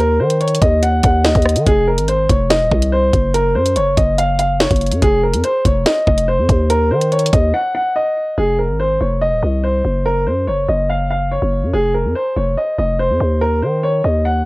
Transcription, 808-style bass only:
Already playing: D#2
0.20 D#3
0.62 D#2
1.04 D#2
1.35 D#2
1.56 D#3
1.67 F1
1.98 G#1
2.29 F1
2.61 D#1
2.71 C2
3.13 F#1
3.55 F#2
3.76 F#1
3.97 F#1
4.71 F#1
4.92 F#2
5.02 F1
5.34 F2
5.65 F1
6.07 F1
6.38 F2
6.49 D#2
6.91 D#3
7.33 D#2
8.38 F1
8.69 G#1
9.01 F1
9.32 D#1
9.43 C2
9.85 F#1
10.27 F#2
10.48 F#1
10.69 F#1
11.42 F#1
11.63 F#2
11.73 F1
12.05 F2
12.36 F1
12.78 F1
13.10 F2
13.20 D#2
13.62 D#3
14.04 D#2

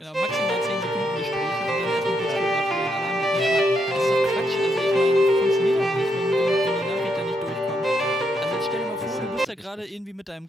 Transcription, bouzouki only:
0.28 A#2 D3 D4 G4
0.48 A#2 D3 D4 G4
0.63 A#2 D3 D4 G4
0.81 A#2 D3 D4 G4
1.00 A#2 D3 D4 G4
1.16 A#2 D3 D4 G4
1.32 A#2 D3 D4 G4
1.51 A#2 D3 D4 G4
1.67 A#2 D3 D4 G4
1.83 A#2 D3 D4 G4
2.03 A#2 D3 D4 G4
2.17 A#2 D3 D4 G4
2.35 A#2 D3 D4 G4
2.52 A#2 D3 D4 G4
2.69 A#2 D3 D4 G4
2.85 A#2 D3 D4 G4
3.03 A#2 D3 D4 G4
3.20 A#2 D3 D4 G4
3.35 C3 F3 A3 G4
3.53 C3 F3 A3 G4
3.69 C3 F3 A3 G4
3.87 C3 F3 A3 G4
4.06 C3 F3 A3 G4
4.22 C3 F3 A3 G4
4.39 C3 F3 A3 G4
4.57 C3 F3 A3 G4
4.74 C3 F3 A3 G4
4.90 C3 F3 A3 G4
5.08 C3 F3 A3 G4
5.25 C3 F3 A3 G4
5.42 C3 F3 A3 G4
5.60 C3 F3 A3 G4
5.77 C3 F3 A3 G4
5.93 C3 F3 A3 G4
6.12 C3 F3 A3 G4
6.27 C3 F3 A3 G4
6.44 A#2 D3 D4 G4
6.63 A#2 D3 D4 G4
6.80 A#2 D3 D4 G4
6.96 A#2 D3 D4 G4
7.15 A#2 D3 D4 G4
7.31 A#2 D3 D4 G4
7.46 A#2 D3 D4 G4
7.67 A#2 D3 D4 G4
7.83 A#2 D3 D4 G4
8.00 A#2 D3 D4 G4
8.18 A#2 D3 D4 G4
8.34 A#2 D3 D4 G4
8.50 A#2 D3 D4 G4
8.70 A#2 D3 D4 G4
8.85 A#2 D3 D4 G4
9.01 A#2 D3 D4 G4
9.19 A#2 D3 D4 G4
9.37 A#2 D3 D4 G4

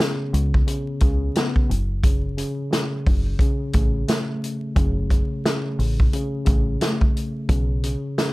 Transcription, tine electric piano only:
Already playing: B3
0.00 C#3
0.67 C#3
1.03 C#3
1.37 B3
2.03 C#3
2.37 C#3
2.71 C#3
3.41 C#3
3.74 C#3
4.08 A3
4.76 C#3
5.11 C#3
5.46 C#3
6.13 C#3
6.45 C#3
6.81 A3
7.49 C#3
7.84 C#3
8.18 C#3

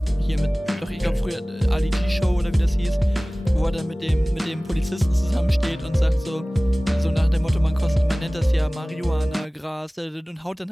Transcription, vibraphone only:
0.38 D5
1.00 C5
1.61 A#4
1.93 D5
2.85 D5
3.45 C5
4.10 A#4
5.33 D5
5.94 C5
6.56 A#4
6.86 D5
7.79 D5
8.41 C5
9.04 A#4

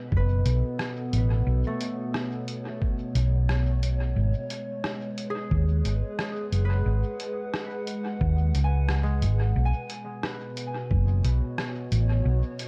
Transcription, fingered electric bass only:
0.12 F#1
0.46 B1
1.13 A1
1.47 B1
3.15 B1
4.16 G#1
5.51 D#2
5.85 G#1
6.52 F#1
6.86 G#1
8.21 D#2
8.55 C#2
9.22 G#1
9.56 B1
10.91 F#1
11.24 B1
11.92 A1
12.25 B1

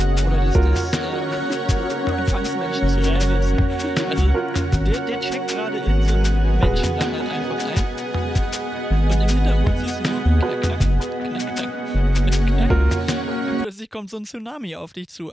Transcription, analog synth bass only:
Already playing: F#1
0.55 C#2
2.83 F#1
4.18 C#2
4.73 G#1
5.87 G#1
6.63 D#1
8.91 G#1
10.26 D#2
10.80 F#1
11.95 F#1
12.70 C#2

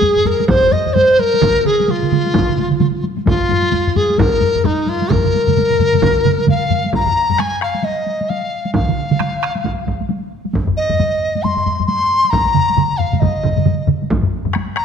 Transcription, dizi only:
Already playing: G#4
0.26 A#4
0.48 C5
0.72 D#5
0.93 C5
1.19 A#4
1.66 G#4
1.90 F4
3.28 F4
3.96 G#4
4.18 A#4
4.65 D#4
4.89 F4
5.11 A#4
6.49 F5
6.94 A#5
7.39 G#5
7.62 F5
7.84 D#5
8.29 F5
8.74 F5
10.77 D#5
11.43 C6
11.86 C6
12.30 A#5
12.97 F5
13.20 D#5
14.77 A#5

